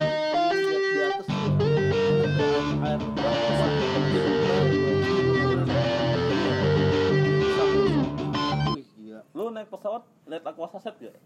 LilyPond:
<<
  \new Staff \with { instrumentName = "Lead electric guitar" } { \time 4/4 \key g \minor \tempo 4 = 191 <ees' ees''>4 <f' f''>8 <g' g''>2 r8 | r4 bes'8 g'8 bes'4 c''8 a'8 | r2 <f' d''>8 <f' d''>8 <f' d''>8 <a' c''>8 | <g' c''>8 <g' c''>8 <g' bes'>8 <g' bes'>8 <g' bes'>8 g'4.~ |
g'4. r8 <f' d''>8 <f' d''>8 <f' d''>8 <a' c''>8 | <g' c''>8 <g' c''>8 <g' bes'>8 <g' bes'>8 <g' bes'>8 g'4.~ | g'4. r4 c'''8 g''8 c'''8 | }
  \new Staff \with { instrumentName = "Distorted electric guitar" } { \clef bass \time 4/4 \key g \minor r1 | <g, d g>8 <g, d>8 <g, d>8 <g, d>8 <g, d g>8 <g, d>8 <g, d>8 <d a d'>8 | <d a d'>8 <d a>8 <d a>8 <d a>8 <d a>8 <d a d'>8 <d a>8 <d a>8 | <g, d g>8 <g, d>8 <g, d>8 <g, d>8 <g, d g>8 <g, d>8 <g, d>8 <g, d>8 |
<f, c f>8 <f, c>8 <f, c>8 <f, c>8 <f, c>8 <f, c f>8 <f, c>8 <f, c>8 | <g, d g>8 <g, d>8 <g, d>8 <g, d>8 <g, d g>8 <g, d>8 <g, d>8 <d a d'>8 | <d a d'>8 <d a>8 <d a>8 <d a>8 <d a>8 <d a d'>8 <d a>8 <d a>8 | }
>>